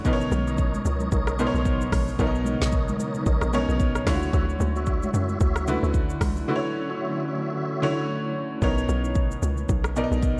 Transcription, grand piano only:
0.05 0.92 B2 loud
0.05 0.92 B3 medium
0.05 0.92 D#4 medium
0.05 0.92 A#4 medium
0.05 0.13 B4 medium
0.13 0.95 C#5 loud
1.39 2.05 B2 medium
1.39 2.05 B3 medium
1.39 2.05 D#4 medium
1.39 2.05 A#4 medium
1.39 1.47 C5 medium
1.47 2.09 C#5 loud
2.19 3.06 B2 medium
2.19 3.06 B3 medium
2.19 3.06 D#4 medium
2.19 3.06 A#4 medium
2.19 2.27 C#5 medium
2.27 3.10 D#5 loud
3.53 4.07 B2 medium
3.53 4.07 B3 medium
3.53 3.61 C#4 medium
3.53 4.07 A#4 medium
3.53 4.07 C#5 loud
3.60 4.10 D#4 medium
4.07 4.93 D3 loud
4.07 4.93 A3 medium
4.07 4.94 E4 medium
4.07 4.15 F4 medium
4.07 4.94 C#5 loud
4.14 4.97 F#4 medium
5.68 6.33 D3 loud
5.68 6.34 A3 medium
5.68 6.34 E4 medium
5.68 6.34 F#4 medium
5.68 6.34 B4 loud
6.48 7.34 D3 medium
6.48 7.35 A3 medium
6.48 7.35 E4 medium
6.48 7.35 F#4 medium
6.48 6.56 B4 medium
6.56 7.38 C#5 loud
7.82 8.48 D3 loud
7.82 8.48 A3 medium
7.82 8.48 E4 medium
7.82 8.48 F#4 medium
7.82 8.48 C#5 loud
8.62 9.49 B2 medium
8.62 9.49 B3 medium
8.62 9.49 D#4 medium
8.62 9.49 A#4 medium
8.62 9.49 C#5 loud
9.96 10.40 B2 medium
9.96 10.40 B3 medium
9.96 10.40 D#4 medium
9.96 10.40 A#4 medium
9.96 10.04 D5 medium
10.04 10.40 D#5 loud

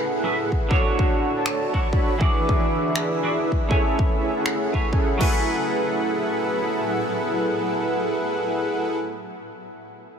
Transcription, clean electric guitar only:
0.00 0.22 A3 medium
0.00 0.21 C#4 medium
0.00 0.21 E4 medium
0.00 0.23 B4 loud
0.00 0.22 G#5 medium
0.23 0.37 F#3 medium
0.23 0.37 C#4 medium
0.23 0.37 E4 medium
0.23 0.37 G#4 medium
0.23 0.37 A4 medium
0.23 0.38 B4 medium
0.69 1.71 D3 medium
0.69 1.71 D4 medium
0.69 0.72 E4 medium
0.69 1.72 F#4 medium
0.73 1.73 C#5 loud
1.73 1.87 D3 medium
1.73 1.87 D4 medium
1.73 1.87 E4 medium
1.73 1.87 F#4 medium
1.73 1.88 C#5 medium
2.18 3.21 E3 loud
2.18 3.21 E4 medium
2.18 3.22 F#4 medium
2.18 3.22 G#4 medium
2.18 3.23 D5 loud
3.23 3.37 E3 medium
3.23 3.37 E4 medium
3.23 3.37 F#4 medium
3.23 3.37 G#4 medium
3.23 3.38 D5 medium
3.69 4.71 A3 loud
3.69 4.71 E4 medium
3.69 4.72 B4 medium
3.69 4.72 G#5 medium
3.73 4.73 C#5 loud
4.73 4.87 A3 medium
4.73 4.87 E4 medium
4.73 4.87 G#4 medium
4.73 4.87 B4 medium
4.73 4.88 C#5 medium
5.18 9.48 F#3 medium
5.18 9.49 C#4 medium
5.18 9.50 E4 medium
5.18 9.51 G#5 medium
5.23 9.53 A3 medium
5.23 9.54 B4 medium

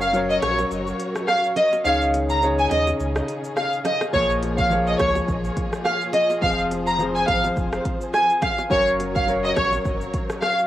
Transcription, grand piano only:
0.00 0.13 F#3 medium
0.00 0.14 C#4 medium
0.00 0.14 A#4 medium
0.00 0.15 C#5 medium
0.13 0.90 F#3 medium
0.13 0.91 C#4 medium
0.13 0.91 A#4 medium
0.13 0.92 C#5 medium
1.84 2.24 D#3 medium
1.84 2.24 C#4 medium
1.84 2.25 G#4 medium
1.84 2.25 C#5 medium
2.41 3.19 D#3 medium
2.41 3.19 C#4 medium
2.41 3.20 G#4 medium
2.41 3.20 C#5 medium
4.13 4.52 F3 medium
4.13 4.53 A#3 medium
4.13 4.53 G#4 medium
4.13 4.54 C#5 medium
4.70 5.48 F3 medium
4.70 5.48 A#3 medium
4.70 5.48 G#4 medium
4.70 5.49 C#5 medium
6.41 6.81 F3 medium
6.41 6.81 C4 medium
6.41 6.82 G#4 medium
6.41 6.82 C5 medium
6.98 7.76 F3 medium
6.98 7.76 C4 medium
6.98 7.77 G#4 medium
6.98 7.77 C5 medium
8.70 9.10 F#3 medium
8.70 9.10 C#4 medium
8.70 9.10 A#4 medium
8.70 9.11 C#5 medium
9.27 10.05 F#3 medium
9.27 10.05 C#4 medium
9.27 10.05 A#4 medium
9.27 10.06 C#5 medium

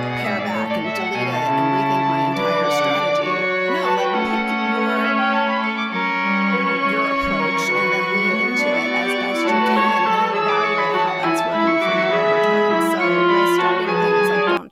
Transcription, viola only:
2.35 3.21 D4 medium
3.25 4.16 F#4 medium
4.14 5.91 C#4 medium
5.92 7.66 C#4 medium
7.69 8.57 F#4 medium
8.58 8.75 D4 medium
8.73 8.87 E4 medium
8.88 9.02 F#4 medium
9.03 9.17 G4 medium
9.17 9.23 F#4 medium
9.32 9.49 E4 medium
9.47 9.78 F#4 loud
9.76 10.07 C#5 medium
10.06 10.35 A4 loud
10.35 10.93 G#4 loud
10.94 11.02 F#4 medium
11.23 11.31 E4 loud
11.53 11.82 E4 loud
11.83 12.13 F#4 loud
12.12 12.72 G#4 loud
12.71 13.00 E4 loud
13.00 13.60 F4 loud
13.58 13.87 F#4 loud
13.88 14.49 G#4 loud
14.47 14.57 F4 loud

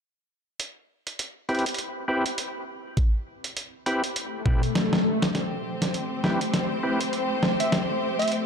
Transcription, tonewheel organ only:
1.49 1.65 C4 medium
1.49 1.65 E4 medium
1.49 1.65 G4 medium
1.49 1.65 B4 medium
2.08 2.24 C4 medium
2.08 2.24 E4 medium
2.08 2.24 G4 medium
2.08 2.24 B4 medium
3.86 4.03 C4 medium
3.86 4.03 E4 medium
3.86 4.03 G4 medium
3.86 4.03 B4 medium
4.46 4.62 C4 medium
4.46 4.62 E4 medium
4.46 4.62 G4 medium
4.46 4.62 B4 loud
6.24 6.40 C4 medium
6.24 6.40 E4 medium
6.24 6.40 G4 medium
6.24 6.40 B4 medium
6.83 7.00 C4 medium
6.83 7.00 E4 medium
6.83 7.00 G4 medium
6.83 7.00 B4 loud

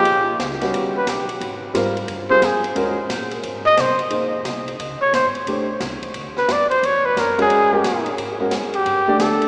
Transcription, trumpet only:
0.00 0.37 G4 loud
0.97 1.11 B4 medium
1.10 1.30 G4 medium
2.30 2.46 C5 loud
2.45 2.65 G#4 medium
3.66 3.82 D#5 loud
3.81 4.01 C5 medium
5.02 5.12 C#5 loud
5.15 5.27 C5 medium
6.38 6.54 B4 medium
6.52 6.70 D5 medium
6.70 6.87 C5 medium
6.86 7.07 C#5 medium
7.06 7.21 B4 medium
7.19 7.40 A#4 medium
7.42 8.16 G#4 medium
8.75 9.23 G4 medium
9.21 9.47 A4 medium

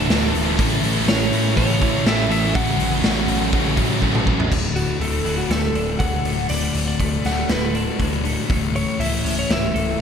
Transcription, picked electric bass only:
0.10 0.31 D1 loud
0.34 0.55 D1 loud
0.59 0.80 A1 loud
0.83 1.04 A1 medium
1.08 1.29 A1 medium
1.32 1.53 A1 loud
1.57 1.77 A1 loud
1.81 2.02 A1 medium
2.06 2.26 A1 loud
2.29 2.51 A1 loud
2.55 2.76 A1 loud
2.78 2.99 A1 medium
3.03 3.24 A1 medium
3.28 3.49 A1 loud
3.53 3.74 A1 medium
3.77 3.98 A1 medium
4.02 4.23 A1 medium
4.27 4.48 A1 medium
4.52 4.85 D1 medium
5.00 5.17 D1 medium
5.25 5.42 D1 medium
5.50 5.67 D1 medium
5.74 5.91 D1 medium
6.00 6.17 D1 medium
6.25 6.42 D1 medium
6.50 6.67 D1 medium
6.75 6.92 D1 medium
6.99 7.16 D1 medium
7.25 7.42 D1 medium
7.50 7.83 D1 medium
7.99 8.33 D1 medium
8.50 8.83 C#1 medium
8.99 9.16 C#1 medium
9.25 9.42 C#1 medium
9.50 9.67 C#1 loud
9.75 9.92 C#1 medium

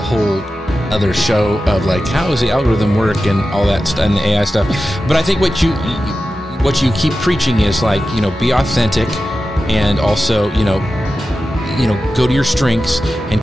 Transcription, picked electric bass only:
0.00 0.17 B1 medium
0.68 0.91 B1 medium
1.67 1.90 E2 loud
1.90 2.13 B1 loud
2.65 2.87 B1 loud
3.64 3.88 E2 loud
3.88 4.10 C#2 medium
4.63 4.85 C#2 medium
5.61 5.85 E2 loud
5.85 6.07 C#2 medium
6.60 6.82 C#2 medium
7.59 7.83 E2 loud
7.83 8.05 C#2 medium
8.58 8.80 C#2 loud
9.57 9.81 E2 loud
9.81 10.03 C#2 medium
10.56 10.78 C#2 loud
10.79 11.02 B1 medium
11.05 11.27 C#2 medium
11.30 11.52 E2 medium
11.54 11.77 E2 loud
12.77 12.89 E2 medium
13.03 13.26 E2 medium
13.27 13.41 B1 medium

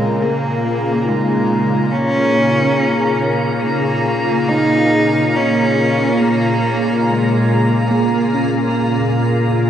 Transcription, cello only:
0.00 0.25 G#3 medium
0.23 1.10 A#3 medium
1.09 1.93 G#3 medium
1.92 3.20 C#4 medium
3.60 4.50 A#3 medium
4.49 5.38 D#4 medium
5.36 6.22 C#4 medium
6.20 7.09 A#3 medium
7.08 7.93 G#3 medium

